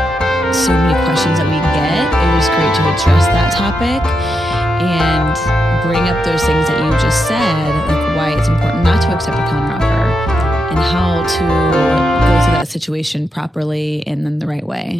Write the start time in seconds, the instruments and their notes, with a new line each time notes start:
Already playing: trumpet C5, cavaquinho C5 F5 G5
0.20 upright bass F2, violin section C4, cavaquinho A4 C5 F5 G5, trumpet C5
0.43 trumpet A#4
0.67 upright bass C2, trumpet A4, cavaquinho A4 C5 F5 G5
0.92 trumpet B4, cavaquinho C5 F5 G5
1.15 upright bass G2, violin section D4, cavaquinho F4 G4 B4 D5
1.63 upright bass D2, cavaquinho F4 G4 B4 D5
1.89 trumpet B4
2.11 upright bass C2, violin section E4, cavaquinho E4 G4 C5 D5, trumpet A4
2.39 trumpet A4
2.59 upright bass G2, cavaquinho E4 G4 C5 D5
2.84 cavaquinho G4 C5 D5, trumpet G4
3.00 trumpet F4
3.06 upright bass F2, cavaquinho F4 A4 C5 F5, violin section F4
3.30 upright bass A1
3.52 upright bass C2, cavaquinho F4 A4
3.57 cavaquinho C5 F5
3.77 upright bass D2, cavaquinho F5
3.83 cavaquinho A4 C5
4.01 upright bass D2, cavaquinho F4 A4 C5 D5
4.05 trumpet F4
4.51 upright bass A1, cavaquinho F4 A4 C5 D5
4.99 upright bass C2, cavaquinho A4 C5 E5 G5
5.24 trumpet C5
5.46 upright bass A1, cavaquinho A4 C5 E5 G5
5.94 upright bass G1, cavaquinho G4 A#4 D5 F5, trumpet A#4
6.42 upright bass D2, cavaquinho G4 A#4 D5 F5
6.68 cavaquinho A#4 D5 F5
6.84 trumpet D5
6.89 upright bass A1, cavaquinho D4 A4 D5 E5, trumpet C5
7.24 trumpet D5
7.38 upright bass A1, cavaquinho E4 A4 C#5 E5, trumpet C#5
7.63 upright bass C#2, cavaquinho A4 C#5 E5, trumpet C#5
7.87 upright bass D2, cavaquinho D4 A4 D5 F5, trumpet D5
8.35 upright bass A1, cavaquinho D4 A4 D5 F5
8.61 cavaquinho A4 D5 F5
8.83 upright bass E2, cavaquinho E4 A#4 E5 G5, trumpet G4
9.11 trumpet G4
9.31 upright bass A#1, cavaquinho E4 A#4 E5 G5
9.79 upright bass A1, trumpet E4, cavaquinho E4 A4 C#5 E5
10.03 trumpet A4
10.26 upright bass C#2, cavaquinho E4 A4 C#5 E5, trumpet G4
10.34 trumpet F4
10.43 trumpet G4
10.52 cavaquinho A4 C#5 E5
10.74 upright bass D2, trumpet F4, cavaquinho F4 A4 C5 D5
10.98 upright bass F2, trumpet G4
11.22 upright bass E2, cavaquinho F4 A4 C5 D5
11.47 upright bass D2, cavaquinho A4 C5 D5
11.70 upright bass D2, violin section C4, trumpet F4, cavaquinho F4 A4 C5 D5
12.19 upright bass A1, violin section D4, cavaquinho F4 A4 C5 D5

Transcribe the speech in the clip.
so many questions that we get, it was great to address that topic and bring up those things that you just said, like why it's important not to accept a counteroffer and how to go through that situation properly and then the right way.